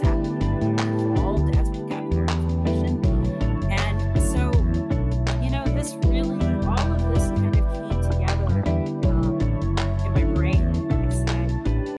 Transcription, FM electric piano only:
X:1
M:4/4
L:1/8
Q:"Swing 16ths" 1/4=80
K:Bm
V:1 name="FM electric piano"
[D,G,A,B,E]3 [D,G,A,B,E]4 [D,G,A,B,E] | [D,F,A,Ec]3 [D,F,A,CE] z4 | [D,G,B,E]3 [D,G,B,E]4 [D,G,B,E] | [D,F,A,Ec]3 [D,F,A,CE] z4 |]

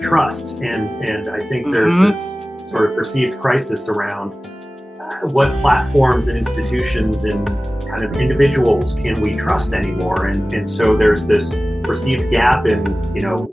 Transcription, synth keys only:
X:1
M:4/4
L:1/16
Q:1/4=89
K:C
V:1 name="Synth keys"
[E,,G,B,CEA]16 | [G,CFAe]16 | [G,CDEG]8- [G,CDEG]3 [G,CDEB] z4 | [F,CDAe]8- [F,CDAe]3 [F,CDEA] z4 |
[G,B,CEA]8- [G,B,CEA]3 [G,B,CEA] z4 |]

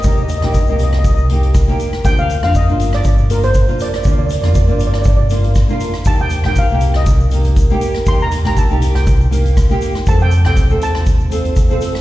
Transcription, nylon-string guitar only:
X:1
M:4/4
L:1/16
Q:"Swing 16ths" 1/4=120
K:Bb
V:1 name="Nylon-string guitar"
[B,EG]2 z [B,EG] z [B,EG]3 z2 [B,EG]2 z [B,EG]2 z | [B,DF]2 z [B,DF] z [B,DF]3 z2 [B,DF]2 z [B,DF]2 z | [B,DF]2 z [B,DF] z [B,DF]3 z2 [B,DF]2 z [B,DF]2 z | [B,EG]2 z [B,EG] z [B,EG]3 z2 [B,EG]2 z [B,EG]2 z |
[B,EG]2 z [B,EG] z [B,EG]3 z2 [B,EG]2 z [B,EG]2 z | [CFA]2 z [CFA] z [CFA]3 z2 [CFA]2 z [CFA]2 z |]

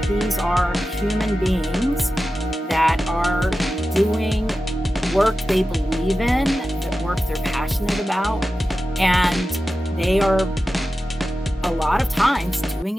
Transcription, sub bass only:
X:1
M:4/4
L:1/8
Q:"Swing 16ths" 1/4=168
K:Ebm
V:1 name="Sub bass" clef=bass
E,,,4 z A,,,3 | E,,,4- E,,, B,,, z2 | E,,,4 z E,,3 | E,,,4 F,,, E,,,3 |
E,,,4 z A,,,3 | E,,,4 z2 B,,,2 | E,,,4 z E,,3 | E,,,4 F,,, E,,,3 |
E,,,4 z A,,,3 |]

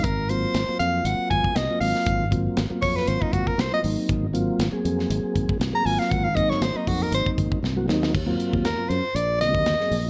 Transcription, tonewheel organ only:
X:1
M:4/4
L:1/16
Q:"Swing 16ths" 1/4=119
K:Abmix
V:1 name="Tonewheel organ"
z2 [G,B,CF]3 [G,B,CF]6- [G,B,CF] z [G,B,CF] [G,B,CF]2- | [G,B,CF] z [G,B,CF]3 [G,B,CF]6- [G,B,CF] z [G,B,CF] [G,B,CE]2- | [G,B,CE] z [G,B,CF]3 [G,B,CA]6- [G,B,CA] z [G,B,CA] [G,B,CF]2- | [G,B,CF] z [G,B,CE]3 [G,B,CE]6- [G,B,CE] z [G,B,CG] [G,B,CE]2 |
[K:Eb] z [_G,B,CF]3 z [G,B,CF]2 [CF] z2 [D,G,B,C]3 [G,B,CA]2 [CF] |]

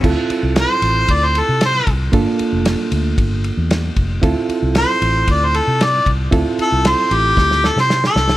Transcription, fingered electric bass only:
X:1
M:4/4
L:1/16
Q:1/4=114
K:Dm
V:1 name="Fingered electric bass" clef=bass
D,, z2 C,,2 z A,,,2 D,,3 C,3 C,,2 | G,,, z2 F,,,2 z D,,2 G,,,3 E,,3 F,,,2 | D,, z2 C,,2 z A,,,2 D,,3 C,3 C,,2 | D,, z2 C,,2 z A,,,2 D,,3 C,3 C,,2 |]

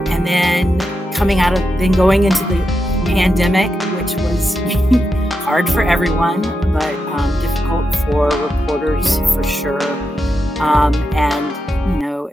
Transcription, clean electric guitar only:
X:1
M:4/4
L:1/16
Q:1/4=80
K:Ebmix
V:1 name="Clean electric guitar"
E,2 C2 A,2 C2 A,2 C2 F G C2 | F,2 D E A,2 E2 A,2 E2 G2 E,2 | E,2 D2 A,2 D2 A,2 D2 F2 D2 | E,2 D2 B,2 D2 B,2 D2 F G D2 |]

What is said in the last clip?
and then coming out of, then going into the pandemic, which was hard for everyone, but um, difficult for reporters for sure. Um, and you know,